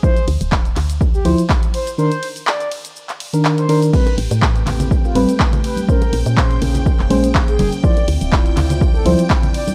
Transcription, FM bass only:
X:1
M:4/4
L:1/16
Q:"Swing 16ths" 1/4=123
K:Ddor
V:1 name="FM bass" clef=bass
z2 D,, D,,,3 D,,4 D,, z4 z | z16 | z2 A,,, A,,3 A,,,4 A,,, z4 z | z2 _B,,, _B,,3 B,,,3 F,,, B,,,4 F,,, z |
z2 D,, D,,,3 D,,4 D,, z4 z |]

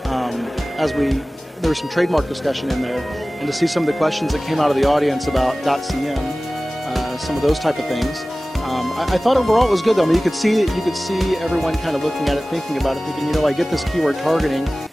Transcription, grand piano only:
X:1
M:4/4
L:1/16
Q:1/4=113
K:Gblyd
V:1 name="Grand piano"
[B,Ac]3 [B,Ac]3 [B,Ae]6- [B,Ae] [B,Ac] [B,AB]2 | [A,Fc]3 [A,FB]3 [=G,A,Fc]6- [G,A,Fc] [A,Fc] [A,Fc]2 | [DGBg]6 [DGBg]4 [DGBg] [DGBg]2 [DGBg] [EGBg]2- | [EGBg]6 [EGBef]4 [EGBf] [EGBe]2 [EGBf]3 |
[DABf]6 [DABf]4 [DABf] [DABd]2 [DABa]3 | [DABe]6 [DABf]4 [DABe] [DABa]2 [DABf]3 | [DGBg]6 [DGBa]4 [DGBg] [DGBf]2 [DGBf] [EGBg]2 |]
V:2 name="Grand piano" clef=bass
[C,,C,]16 | [F,,C,]16 | [G,,D,]12- [G,,D,]2 [E,,B,,]2- | [E,,B,,]12- [E,,B,,]2 z2 |
[F,,F,]16 | [F,,F,]16 | [G,,D,]12- [G,,D,]2 [E,,B,,]2 |]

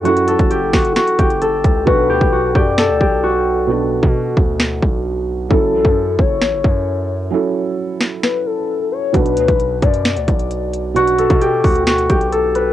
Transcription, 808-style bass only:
X:1
M:4/4
L:1/16
Q:1/4=132
K:Bm
V:1 name="808-style bass" clef=bass
F,,3 F,,,3 F,,,2 z2 F,,,4 C,,2 | B,,,2 D,, B,,,3 F,,3 D,, B,,,6- | B,,,3 B,,3 D,,4 B,,,6 | F,,,2 A,,, F,,3 F,,,2 A,,, F,,, F,,6 |
z16 | B,,,2 D,, B,,,3 F,,3 D,, B,,,6- | B,,,3 B,,3 D,,4 B,,,6 |]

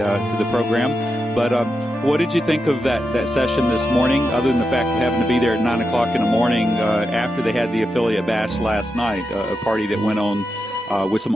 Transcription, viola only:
X:1
M:6/8
L:1/8
Q:3/8=42
K:Dm
V:1 name="Viola"
A3 c d c | d3 =B3 | A B c d A c | _c6 |]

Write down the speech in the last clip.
uh, to the program. But um, what did you think of that that session this morning? Other than the fact of having to be there at nine o'clock in the morning uh, after they had the affiliate bash last night, uh, a party that went on uh, with some